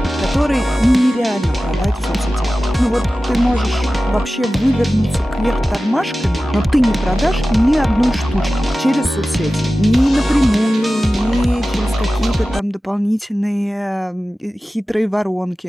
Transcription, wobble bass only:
0.23 0.32 D#1 loud
0.34 0.93 G#1 loud
1.54 1.82 F#1 loud
1.84 2.73 G#1 loud
2.74 3.32 G#1 loud
3.34 3.50 F#1 loud
3.53 3.92 B1 loud
3.94 4.22 F#1 loud
5.14 5.72 D#1 medium
6.34 6.62 C#2 loud
6.64 7.52 D#1 loud
7.54 8.13 D#1 loud
8.15 8.30 C#2 loud
8.33 8.72 F#1 loud
9.94 10.52 G#1 loud
11.14 11.43 F#1 loud
11.44 12.32 G#1 loud
12.34 12.59 G#1 loud

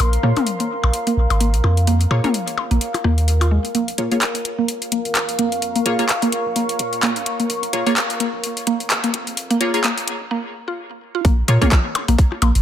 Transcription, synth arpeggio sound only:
0.23 0.30 A#3 loud
0.60 0.65 A#3 medium
1.07 1.12 A#3 loud
1.40 1.48 A#3 medium
1.87 1.94 A#3 loud
2.24 2.29 A#3 medium
2.71 2.76 A#3 loud
3.04 3.09 A#3 loud
3.41 3.47 F4 loud
3.51 3.58 G#3 medium
3.75 3.82 A#3 loud
4.12 4.17 A#3 medium
4.58 4.64 A#3 loud
4.92 4.99 A#3 medium
5.39 5.46 A#3 loud
5.76 5.81 A#3 medium
6.22 6.28 A#3 loud
6.56 6.63 A#3 medium
7.03 7.10 A#3 loud
7.40 7.45 A#3 medium
7.87 7.92 A#3 loud
8.20 8.27 A#3 medium
8.67 8.74 A#3 loud
9.04 9.09 A#3 medium
9.51 9.56 A#3 loud
9.84 9.91 A#3 medium
10.31 10.38 A#3 loud
10.68 10.73 F4 medium
11.15 11.18 F4 medium
11.25 11.32 A#3 loud
11.62 11.67 A#3 medium
12.08 12.14 A#3 loud
12.42 12.49 A#3 medium

